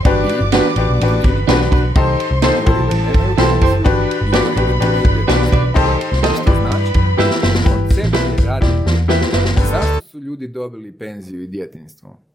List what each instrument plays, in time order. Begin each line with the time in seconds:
0.05 picked electric bass G1, upright piano D4 F#4 G4 B4, violin section D5 D6, kick, ride
0.29 ride
0.41 picked electric bass G1
0.52 clean electric guitar D4 F#4 B4, upright piano D4 F#4 G4 B4, snare, ride
0.76 picked electric bass A1, upright piano D4 F#4 G4 B4, ride
0.89 picked electric bass B1
1.01 picked electric bass A1, upright piano D4 F#4 G4 B4, ride
1.24 picked electric bass G1, violin section B4 B5, kick, ride
1.47 picked electric bass B1, clean electric guitar D4 F#4 B4, upright piano D4 F#4 G4 B4, snare, ride
1.61 snare
1.71 picked electric bass B1, clean electric guitar D4 F#4 B4, kick, ride
1.94 picked electric bass C2, upright piano D#4 G4 A4 C5, violin section C5 C6, kick, ride
2.20 ride
2.31 picked electric bass C2
2.42 clean electric guitar D#4 A4 C5, upright piano D#4 G4 A4 C5, snare, ride
2.65 picked electric bass A1, upright piano E4 G4 A4 C5, violin section A4 A5, kick, ride
2.79 picked electric bass B1
2.91 picked electric bass A1, ride
3.14 picked electric bass G1, kick, ride
3.38 picked electric bass B1, clean electric guitar E4 G4 C5, upright piano E4 G4 A4 C5, snare, ride
3.61 picked electric bass F#1, clean electric guitar E4 G4 C5, kick, ride
3.84 picked electric bass G1, upright piano D4 F#4 G4 B4, violin section B4 B5, kick, ride
4.11 ride
4.21 picked electric bass G1
4.32 upright piano D4 F#4 G4 B4, clean electric guitar F#4 B4 D5, snare, ride
4.56 picked electric bass A1, upright piano D4 F#4 G4 B4, ride
4.69 picked electric bass B1
4.80 picked electric bass A1, upright piano D4 F#4 G4 B4, ride
5.05 picked electric bass G1, kick, ride
5.27 picked electric bass B1, upright piano D4 F#4 G4 B4, clean electric guitar F#4 B4 D5, snare, ride
5.42 snare
5.52 picked electric bass B1, clean electric guitar F#4 B4 D5, kick, ride
5.74 picked electric bass C2, horn section D#3 G3 C4 G4, upright piano D#4 G4 A4 C5, violin section C5 C6, kick, ride
6.01 ride
6.12 picked electric bass C2, snare
6.22 upright piano D#4 G4 A4 C5, clean electric guitar G4 A4 D#5, snare, ride
6.46 picked electric bass G1, upright piano E4 G4 B4 D5, violin section B4 B5, kick, ride
6.59 picked electric bass G1
6.71 picked electric bass G2, ride
6.94 picked electric bass F#2, kick, ride
7.17 picked electric bass G2, upright piano E4 G4 B4 E5, clean electric guitar G4 B4 E5, snare
7.31 snare
7.42 picked electric bass F#1, clean electric guitar G4 B4 E5, snare
7.55 snare
7.64 picked electric bass G1, upright piano E4 G4 B4, kick, closed hi-hat
7.91 kick, closed hi-hat
8.03 picked electric bass A1, snare
8.13 picked electric bass B1, upright piano E4 G4 B4, clean electric guitar G4 B4 E5, snare, closed hi-hat
8.38 picked electric bass G1, kick, closed hi-hat
8.61 picked electric bass E1, upright piano E4 G4 D5, kick, snare
8.86 picked electric bass E2, snare
9.08 upright piano E4 G4 B4, clean electric guitar G4 B4 E5, snare
9.21 snare
9.33 picked electric bass F#1, clean electric guitar G4 B4 E5, snare
9.45 snare
9.56 picked electric bass G1, horn section D3 A3 B3 A4, upright piano D4 G4 B4, kick, closed hi-hat
9.82 picked electric bass D2, closed hi-hat